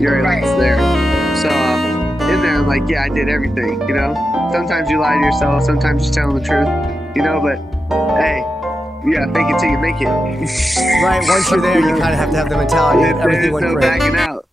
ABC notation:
X:1
M:4/4
L:1/8
Q:1/4=168
K:Bbphr
V:1 name="Grand piano"
[F,A,B,D] z [F,A,B,D] z [F,A,B,D] z [F,A,B,D] z | [F,A,CE] z [F,A,CE] z [F,A,C=D] z [F,A,CD] z | [K:Gm] z4 B d f a | g c =e a =b g d _B- |
B2 z2 [Gdeg] [Ff]3 | [Gd=eg] z3 [B_egb] [A_dea]3 | [cfac'] z3 [dfad'] [cfac']3 | [Acea] z3 ^f a c' e' |
d' c' b _a2 z [^Gd=e^g] [=Beg=b] | [Acea] z6 z |]
V:2 name="Grand piano"
z8 | z8 | [K:Gm] z [A,B,CF]6- [A,B,CF] | [F,C=E] z3 [F,=B,_E]3 z |
[E,B,D]8 | [^F,G,D] z3 [G,A,_D] z3 | z3 [F,A,C]3 z2 | [E,G,C] z3 [^F,A,C] z3 |
[F,A,B,C]4 [^F,^G,D] z3 | [E,G,C]3 z [^F,B,C]3 z |]
V:3 name="Tenor saxophone"
z2 D2 F E3 | E3 z =D3 z | [K:Gm] z8 | z8 |
z8 | z8 | z8 | z8 |
z8 | z4 z C D E |]
V:4 name="Upright bass" clef=bass
B,,,3 D,,3 F,,2- | F,,3 B,,,2 A,,, =G,,,2- | [K:Gm] G,,,3 G,,3 D,,2- | D,,3 G,,,2 =B,,, C,,2- |
C,,3 E,,3 =E,,2- | =E,,3 _E,,2 E,, D,,2- | D,,3 A,,,3 A,,,2- | A,,,3 D,,2 A,,, G,,,2- |
G,,,3 =E,,,3 A,,,2- | A,,,3 D,,2 A,,, G,,,2 |]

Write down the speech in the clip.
You're already lost there. So um, in there, I'm like, yeah, I did everything. You know, sometimes you lie to yourself, sometimes you're telling the truth. You know, but hey, yeah, gotta fake it till you make it. Right. Once you're there, you kind of have to have the mentality that everything There's went no great. backing out.